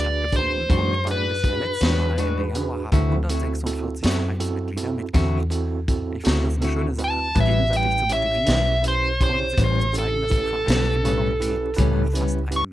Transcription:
Already playing: fingered electric bass D2, tine electric piano D4 F#4 G#4 B4
0.00 lead electric guitar D5
0.32 tine electric piano D4 F#4 G#4 B4, lead electric guitar C5, kick, closed hi-hat
0.69 fingered electric bass F#2, clean electric guitar E3 G#3 D4 F#4, tine electric piano D4 F#4 G#4 B4, kick, closed hi-hat
1.07 tine electric piano D4 F#4 G#4 D5, closed hi-hat
1.11 lead electric guitar B4
1.43 tine electric piano D4 F#4 G#4 B4, kick, closed hi-hat
1.81 fingered electric bass E2, clean electric guitar G#3 D4 F#4, tine electric piano D4 F#4 G#4 C#5, snare, closed hi-hat
2.17 clean electric guitar E3 G#3 D4 F#4, tine electric piano D4 F#4 G#4 B4, closed hi-hat
2.55 tine electric piano D4 F#4 G#4 B4, closed hi-hat
2.92 fingered electric bass D2, clean electric guitar D3 C4 E4 F#4, tine electric piano C4 E4 F#4 A4, kick, closed hi-hat
3.29 tine electric piano C4 E4 F#4 A4, clean electric guitar C4 E4 F#4, closed hi-hat
3.66 tine electric piano C4 E4 F#4 A4, closed hi-hat
4.03 fingered electric bass F#2, tine electric piano C4 E4 F#4 A4, clean electric guitar C4 E4 F#4, snare, closed hi-hat
4.40 tine electric piano C4 E4 F#4 A4, closed hi-hat
4.77 tine electric piano C4 E4 F#4 A4, closed hi-hat
5.14 fingered electric bass E2, clean electric guitar D3 C4 E4 F#4, tine electric piano C4 E4 F#4 A4, kick, snare, closed hi-hat
5.50 tine electric piano C4 E4 F#4 A4, closed hi-hat
5.88 tine electric piano C4 E4 F#4 A4, kick, closed hi-hat
6.24 fingered electric bass D2, tine electric piano C4 E4 F#4 A4, clean electric guitar C4 E4 F#4, snare, closed hi-hat
6.61 clean electric guitar D3 C4 E4 F#4, tine electric piano C4 E4 F#4 A4, closed hi-hat
6.98 tine electric piano C4 E4 F#4 B4, closed hi-hat
7.04 lead electric guitar A5
7.35 fingered electric bass A1, clean electric guitar A2 G3 B3 C#4, tine electric piano C#4 E4 G4 B4, kick, closed hi-hat
7.40 lead electric guitar E5
7.72 clean electric guitar G3 B3 C#4, tine electric piano C#4 E4 G4 B4, closed hi-hat
7.76 lead electric guitar G5
8.09 tine electric piano C#4 E4 G4 C#5, lead electric guitar E5, closed hi-hat
8.46 fingered electric bass B1, clean electric guitar G3 B3 C#4, tine electric piano C#4 E4 G4 B4, snare, closed hi-hat
8.82 tine electric piano C#4 E4 G4 B4, closed hi-hat
8.88 lead electric guitar C5
9.20 tine electric piano C#4 E4 G4 C#5, lead electric guitar C5, kick, closed hi-hat
9.57 fingered electric bass A1, clean electric guitar A2 G3 B3 C#4, tine electric piano C#4 E4 G4 B4, kick, closed hi-hat
9.93 tine electric piano C#4 E4 G4 A4, closed hi-hat
9.99 lead electric guitar A4
10.30 tine electric piano C#4 E4 G4 B4, kick, closed hi-hat
10.67 fingered electric bass B1, clean electric guitar G3 B3 C#4, tine electric piano C#4 E4 G4 B4, snare, closed hi-hat
11.04 clean electric guitar A2 G3 B3, tine electric piano C#4 E4 G4 B4, closed hi-hat
11.08 clean electric guitar C#4
11.40 tine electric piano C#4 E4 G4 B4, closed hi-hat
11.76 fingered electric bass C#2, clean electric guitar A2 G3 B3 C#4, tine electric piano C#4 E4 G4 B4, kick, closed hi-hat
12.13 clean electric guitar B3 C#4, tine electric piano C#4 E4 G4 B4, closed hi-hat
12.18 clean electric guitar G3
12.51 tine electric piano C#4 E4 G4 B4, closed hi-hat
12.56 lead electric guitar C#6

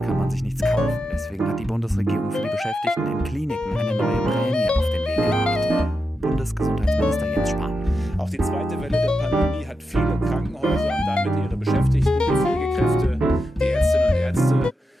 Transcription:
0.08 upright bass F1, grand piano F3 G#3 D#4 G4
0.60 upright bass A#1, soprano saxophone D#5
0.77 grand piano D3 G#3 C4 D4, soprano saxophone C#5
0.88 soprano saxophone D5
1.01 muted upright bass stroke
1.12 upright bass D#2
1.39 grand piano D#3 G3 D4 F4
1.64 upright bass A#2
1.90 upright bass G2
2.07 grand piano D#3 G#3 C4 F4
2.35 soprano saxophone C5
2.45 soprano saxophone D#5
2.60 soprano saxophone G5
2.73 soprano saxophone G#5
2.87 soprano saxophone F5
2.96 grand piano D3 G#3 A#3 F4
3.20 upright bass D#2
3.50 soprano saxophone A#4
3.61 muted upright bass stroke
3.71 upright bass A#2
3.76 soprano saxophone D5
3.91 soprano saxophone C5
3.99 grand piano D#3 G3 D4 F4, soprano saxophone A#4
4.13 upright bass A2
4.24 upright bass A#2, grand piano G#3 C4 C#4 A#4, soprano saxophone C5
4.54 soprano saxophone D#5
4.65 upright bass E2
4.69 soprano saxophone C#5
4.76 upright bass D#2
4.80 soprano saxophone C5
5.06 soprano saxophone D#5
5.16 upright bass A#1, grand piano F3 A#3 C4 G#4
5.27 upright bass G#1, grand piano F3 A#3 C4 G#4
5.32 soprano saxophone G5
5.46 soprano saxophone F5
5.56 soprano saxophone D#5
5.68 grand piano F3 A#3 C4 D4, muted upright bass stroke
5.79 upright bass D#2
6.20 grand piano D#3 A3 C4 G4, muted upright bass stroke
6.32 upright bass A1
6.59 grand piano D#3 A3 C4 G4
6.83 upright bass D2
6.87 soprano saxophone D#5
6.98 grand piano D#3 C4 D4 A4, soprano saxophone C#5
7.13 soprano saxophone D5
7.35 upright bass G1, grand piano F3 A#3 D4 G4
7.87 upright bass D2
8.13 upright bass F#2
8.39 upright bass F2, grand piano F3 G#3 D#4 G4
8.79 upright bass A1
8.90 upright bass A#1, soprano saxophone D#5
9.08 soprano saxophone C#5
9.19 soprano saxophone D5
9.31 upright bass D2, grand piano D#3 G3 D4 G4
9.41 upright bass D#2
9.94 upright bass A#1, grand piano D#3 G3 D4 F4
10.21 grand piano D#3 G3 D4 F4
10.45 upright bass D#2
10.63 grand piano D#3 G3 D4 F4, soprano saxophone C5
10.71 upright bass D2
10.76 soprano saxophone D#5
10.90 soprano saxophone G5
10.99 upright bass G2, soprano saxophone G#5
11.16 soprano saxophone F5
11.25 grand piano D#3 G3 D4 G4
11.51 upright bass G#2
11.67 grand piano D#3 G3 G#3 C4 G4
11.75 upright bass C2
12.02 upright bass D#2
12.06 soprano saxophone G#4
12.20 soprano saxophone A#4
12.27 upright bass C#2, grand piano D#3 G3 G#3 C4 G4, soprano saxophone G4
12.42 soprano saxophone F4, muted upright bass stroke
12.53 upright bass D#2
12.57 soprano saxophone F#4
12.78 upright bass A#1, grand piano D#3 F#3 G#3 C#4 F4
13.04 upright bass D2
13.21 grand piano D3 F#3 A3 C4 E4
13.30 upright bass E2
13.45 muted upright bass stroke
13.56 upright bass C#2
13.61 soprano saxophone C5
13.75 soprano saxophone D#5
13.81 upright bass D#2
14.08 upright bass F2
14.13 soprano saxophone C5
14.34 upright bass C3, grand piano D#3 G3 C4 C#4 F4
14.61 upright bass A#2, soprano saxophone B4

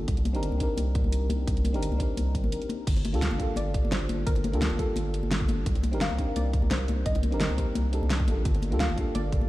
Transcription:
0.08 sub bass C2, kick, closed hi-hat
0.17 closed hi-hat
0.25 closed hi-hat, high conga
0.33 sub bass G1, fm electric piano C4 D4 D#4 G4 A#4, closed hi-hat
0.43 closed hi-hat
0.52 sub bass C2, high conga
0.57 fm electric piano C4 D4 D#4, kick, closed hi-hat
0.62 fm electric piano G4 A#4
0.77 sub bass C2, closed hi-hat, high conga
0.95 kick, closed hi-hat
1.04 sub bass C2, high conga
1.12 closed hi-hat
1.30 sub bass C2, closed hi-hat, high conga
1.47 sub bass C2, kick, closed hi-hat
1.57 closed hi-hat
1.65 closed hi-hat, high conga
1.73 sub bass G1, fm electric piano C4 D4 D#4 G4 A#4, closed hi-hat
1.83 closed hi-hat
1.92 sub bass C2, high conga
1.97 fm electric piano C4 D4 D#4, kick, closed hi-hat
2.01 fm electric piano G4 A#4
2.17 sub bass C2, closed hi-hat, high conga
2.35 kick, closed hi-hat
2.44 sub bass G1, high conga
2.52 closed hi-hat
2.62 closed hi-hat
2.69 closed hi-hat, high conga
2.87 sub bass G1, kick, closed hi-hat, crash
2.96 closed hi-hat, high bongo
3.05 closed hi-hat, high conga
3.12 sub bass D2, fm electric piano A#3 D4 F4 G4 A4, closed hi-hat
3.22 synth pluck F5, snare, closed hi-hat
3.31 sub bass G1, high conga
3.37 fm electric piano A#3 D4 F4, kick, closed hi-hat, high bongo
3.41 fm electric piano G4 A4
3.56 sub bass G1, synth pluck D5, closed hi-hat, high conga
3.74 kick, closed hi-hat
3.84 sub bass G1, high conga
3.92 synth pluck C5, snare, closed hi-hat, high bongo
4.09 sub bass G1, closed hi-hat, high conga
4.26 sub bass G1, synth pluck A#4, kick, closed hi-hat
4.36 closed hi-hat, high bongo
4.44 closed hi-hat, high conga
4.52 sub bass D2, fm electric piano A#3 D4 F4 G4 A4, closed hi-hat
4.62 snare, closed hi-hat
4.70 sub bass G1, high conga
4.76 fm electric piano A#3 D4 F4, synth pluck A4, kick, closed hi-hat, high bongo
4.80 fm electric piano G4 A4
4.96 sub bass G1, closed hi-hat, high conga
5.14 closed hi-hat
5.23 sub bass G1, high conga
5.31 snare, closed hi-hat
5.41 kick
5.48 sub bass G1, closed hi-hat, high conga
5.66 sub bass C2, kick, closed hi-hat
5.75 closed hi-hat, high bongo
5.83 closed hi-hat, high conga
5.91 sub bass G1, fm electric piano C4 D4 D#4 G4 A#4, closed hi-hat
6.01 synth pluck F5, snare, closed hi-hat
6.10 sub bass C2, high conga
6.16 fm electric piano C4 D4 D#4, kick, closed hi-hat, high bongo
6.20 fm electric piano G4 A#4
6.36 sub bass C2, synth pluck D5, closed hi-hat, high conga
6.53 kick, closed hi-hat
6.62 sub bass C2, high conga
6.71 synth pluck C5, snare, closed hi-hat, high bongo
6.88 sub bass C2, closed hi-hat, high conga
7.06 sub bass C2, synth pluck D#5, kick, closed hi-hat
7.15 closed hi-hat, high bongo
7.23 closed hi-hat, high conga
7.31 sub bass G1, fm electric piano C4 D4 D#4 G4 A#4, closed hi-hat
7.40 snare, closed hi-hat
7.50 sub bass C2, high conga
7.57 fm electric piano A#3 C4 D#4 G4 A#4, kick, closed hi-hat, high bongo
7.75 sub bass C2, closed hi-hat, high conga
7.92 fm electric piano C4 D4 D#4 G4 A4, closed hi-hat
8.02 sub bass C2, high conga
8.10 snare, closed hi-hat
8.20 kick
8.25 sub bass A#1, fm electric piano A#3 D4 F4, closed hi-hat, high conga
8.29 fm electric piano G4 A4
8.45 sub bass G1, kick, closed hi-hat
8.55 closed hi-hat, high bongo
8.62 closed hi-hat, high conga
8.71 sub bass D2, fm electric piano A#3 D4 F4 G4 A4, closed hi-hat
8.80 synth pluck F5, snare, closed hi-hat
8.89 sub bass G1, high conga
8.95 fm electric piano A#3 D4 F4, kick, closed hi-hat, high bongo
8.99 fm electric piano G4 A4
9.15 sub bass G1, synth pluck D5, closed hi-hat, high conga
9.32 kick, closed hi-hat
9.41 sub bass G1, high conga

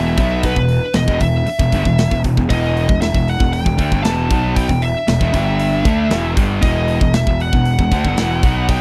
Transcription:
Already playing: picked electric bass E1, distorted electric guitar E2 B2 E3, lead electric guitar E5
0.17 picked electric bass B1, distorted electric guitar B2 F#3 B3, kick, open hi-hat
0.43 lead electric guitar B4, kick, open hi-hat
0.56 picked electric bass E1, distorted electric guitar E2 B2, kick
0.69 open hi-hat
0.94 picked electric bass E1, distorted electric guitar E2 B2, lead electric guitar D#5, snare, open hi-hat
1.06 picked electric bass E1, distorted electric guitar E2 B2, kick
1.20 picked electric bass E1, distorted electric guitar E2 B2, lead electric guitar E5, kick, open hi-hat
1.46 muted distorted electric guitar stroke, muted picked electric bass stroke, open hi-hat
1.59 picked electric bass E1, distorted electric guitar E2 B2, kick
1.72 picked electric bass G1, distorted electric guitar G2 D3, kick, open hi-hat
1.85 picked electric bass E1, distorted electric guitar E2 B2, kick
1.98 snare, open hi-hat
2.11 picked electric bass E1, distorted electric guitar E2 B2, kick
2.24 picked electric bass E1, distorted electric guitar E2 B2, kick, open hi-hat
2.37 picked electric bass E1, distorted electric guitar E2 B2, kick
2.49 picked electric bass E1, distorted electric guitar E2 B2 E3, lead electric guitar D#5, kick, open hi-hat
2.77 open hi-hat
2.88 picked electric bass E1, distorted electric guitar E2 B2, kick
3.01 lead electric guitar E5, snare, open hi-hat
3.14 picked electric bass E1, distorted electric guitar E2 B2, kick
3.28 lead electric guitar F#5, open hi-hat
3.40 picked electric bass E1, distorted electric guitar E2 B2, kick
3.53 lead electric guitar G5, open hi-hat
3.65 picked electric bass E1, distorted electric guitar E2 B2, kick
3.78 picked electric bass D2, distorted electric guitar D3 A3, kick, open hi-hat
3.91 picked electric bass G1, distorted electric guitar G2 D3, kick
4.03 picked electric bass E1, distorted electric guitar E2 B2 E3, lead electric guitar A5, snare, open hi-hat
4.30 picked electric bass B1, distorted electric guitar B2 F#3 B3, kick, open hi-hat
4.56 lead electric guitar G5, kick, open hi-hat
4.69 picked electric bass E1, distorted electric guitar E2 B2, kick
4.82 lead electric guitar E5, open hi-hat
5.07 picked electric bass E1, distorted electric guitar E2 B2, snare, open hi-hat
5.20 picked electric bass E1, distorted electric guitar E2 B2, kick
5.32 picked electric bass G1, distorted electric guitar G2 D3 G3, kick, open hi-hat
5.59 open hi-hat
5.84 picked electric bass D2, distorted electric guitar D3 A3 D4, kick, open hi-hat
6.10 picked electric bass E1, distorted electric guitar E2 B2 E3, snare, open hi-hat
6.36 picked electric bass G1, distorted electric guitar G2 D3 G3, kick, open hi-hat
6.62 picked electric bass E1, distorted electric guitar E2 B2 E3, lead electric guitar D#5, kick, open hi-hat
6.88 open hi-hat
7.01 picked electric bass E1, distorted electric guitar E2 B2, kick
7.14 lead electric guitar E5, snare, open hi-hat
7.27 picked electric bass E1, distorted electric guitar E2 B2, kick
7.40 lead electric guitar F#5, open hi-hat
7.53 picked electric bass E1, distorted electric guitar E2 B2, kick
7.65 open hi-hat
7.78 picked electric bass E1, distorted electric guitar E2 B2, kick
7.91 picked electric bass D2, distorted electric guitar D3 A3, kick, open hi-hat
8.05 picked electric bass G1, distorted electric guitar G2 D3, kick
8.17 picked electric bass E1, distorted electric guitar E2 B2 E3, snare, open hi-hat
8.43 picked electric bass B1, distorted electric guitar B2 F#3 B3, kick, open hi-hat
8.69 lead electric guitar G5, kick, open hi-hat

